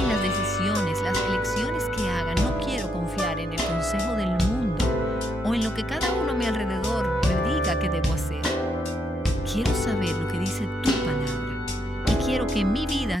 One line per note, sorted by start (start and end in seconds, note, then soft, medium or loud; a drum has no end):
0.00 1.11 G1 medium
0.00 1.12 G2 medium
0.00 2.34 G3 soft
0.00 2.34 B3 soft
0.00 0.87 F#4 medium
0.00 0.87 G4 medium
0.00 0.88 A4 medium
0.00 2.34 A4 medium
0.00 0.89 B4 medium
0.00 0.78 D5 medium
0.00 0.12 E5 soft
0.00 2.34 F#5 soft
0.00 0.12 A5 soft
0.34 closed hi-hat soft
0.75 1.97 B4 medium
0.75 closed hi-hat medium
1.13 1.92 A1 medium
1.13 2.08 F#4 soft
1.13 2.08 G4 soft
1.13 2.09 A4 soft
1.13 2.09 D5 medium
1.13 cross-stick medium
1.13 closed hi-hat medium
1.56 closed hi-hat soft
1.96 2.34 F#1 medium
1.96 2.74 B4 medium
1.96 closed hi-hat medium
2.35 3.55 G#1 medium
2.35 3.54 G#2 soft
2.35 4.77 E3 medium
2.35 4.77 F3 medium
2.35 4.77 D4 medium
2.35 3.30 E4 medium
2.35 3.30 F4 medium
2.35 4.78 G#4 medium
2.35 3.31 G#4 medium
2.35 3.31 D5 medium
2.35 kick loud
2.35 closed hi-hat medium
2.78 closed hi-hat soft
3.18 3.35 D5 medium
3.18 closed hi-hat soft
3.57 4.35 B1 medium
3.57 4.51 E4 soft
3.57 4.52 F4 soft
3.57 4.52 G#4 soft
3.57 4.53 D5 medium
3.57 4.46 E5 medium
3.57 cross-stick medium
3.57 closed hi-hat medium
3.99 closed hi-hat soft
4.40 4.77 G#1 medium
4.40 kick medium
4.40 closed hi-hat medium
4.79 5.98 A1 medium
4.79 5.98 A2 medium
4.79 7.21 G3 medium
4.79 5.73 C4 medium
4.79 9.63 C4 medium
4.79 5.74 G4 medium
4.79 5.74 A4 medium
4.79 7.21 A4 medium
4.79 7.21 B4 medium
4.79 5.75 B4 medium
4.79 kick medium
4.79 closed hi-hat medium
5.21 closed hi-hat soft
5.61 closed hi-hat medium
6.01 6.78 B1 medium
6.01 6.94 C4 medium
6.01 6.95 G4 soft
6.01 6.95 A4 soft
6.01 6.85 A4 medium
6.01 6.96 B4 medium
6.01 cross-stick medium
6.01 closed hi-hat medium
6.42 closed hi-hat soft
6.82 7.20 C2 medium
6.82 7.26 B4 medium
6.82 closed hi-hat medium
7.21 8.44 D2 medium
7.21 8.40 D3 soft
7.21 9.62 E3 medium
7.21 8.16 D4 medium
7.21 9.63 D4 medium
7.21 8.16 E4 medium
7.21 9.63 G4 medium
7.21 8.17 G4 medium
7.21 8.17 C5 medium
7.21 8.14 D5 medium
7.21 kick medium
7.21 closed hi-hat medium
7.64 closed hi-hat soft
8.04 kick medium
8.04 closed hi-hat medium
8.43 9.21 E2 medium
8.43 9.37 D4 medium
8.43 9.37 E4 medium
8.43 9.38 G4 medium
8.43 9.38 C5 medium
8.43 cross-stick medium
8.43 closed hi-hat medium
8.85 closed hi-hat soft
9.25 9.62 F#1 medium
9.25 kick medium
9.25 closed hi-hat medium
9.64 10.83 G1 medium
9.64 10.82 G2 medium
9.64 12.06 G3 medium
9.64 10.58 B3 medium
9.64 12.06 B3 medium
9.64 10.58 F#4 medium
9.64 10.59 G4 medium
9.64 12.06 A4 medium
9.64 10.59 A4 medium
9.64 12.06 F#5 soft
9.64 kick loud
9.64 closed hi-hat medium
10.06 closed hi-hat soft
10.46 closed hi-hat medium
10.85 11.63 A1 medium
10.85 11.79 B3 medium
10.85 11.79 F#4 medium
10.85 11.80 G4 medium
10.85 10.93 A4 medium
10.85 snare medium
10.85 closed hi-hat medium
10.94 11.84 B4 medium
11.27 closed hi-hat soft
11.67 12.04 F#1 medium
11.67 closed hi-hat medium
12.05 13.15 E1 medium
12.05 13.15 E3 medium
12.05 13.00 C4 medium
12.05 13.15 C4 medium
12.05 13.15 D4 medium
12.05 13.00 D4 medium
12.05 13.01 E4 medium
12.05 13.15 G#4 medium
12.05 13.01 G#4 medium
12.05 kick medium
12.05 closed hi-hat medium
12.48 closed hi-hat soft
12.89 closed hi-hat medium